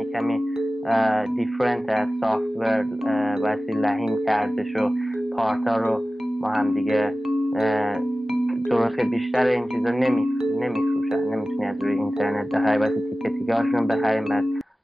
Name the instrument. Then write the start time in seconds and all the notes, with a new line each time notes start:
marimba
Already playing: A4
0.20 C#4
0.56 A4
0.91 B3
1.26 B3
1.61 G#4
1.97 B3
2.32 G#4
2.66 B3
3.01 C#4
3.37 A4
3.72 C#4
4.08 A4
4.42 B3
4.78 B3
5.14 G#4
5.49 B3
5.85 G#4
6.20 B3
6.55 C#4
6.90 A4
7.25 C#4
7.60 A4
7.95 B3
8.30 B3
8.65 G#4
9.00 B3
9.35 G#4
9.70 B3
10.05 C#4
10.40 A4
10.75 C#4
11.11 A4
11.46 B3
11.81 C#4
12.17 A4
12.51 C#4
12.86 A4
13.21 B3
13.57 C#4
13.92 A4
14.26 C#4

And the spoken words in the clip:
یه کمی دیفرنت از سافتور باسی لحیم کردش و پارتا رو ما هم دیگه که بیشتر این چیزا نمیفروشن نمی‌تونی از روی اینترنت بخری باید تیکه تیکه هاشون بخریم بعد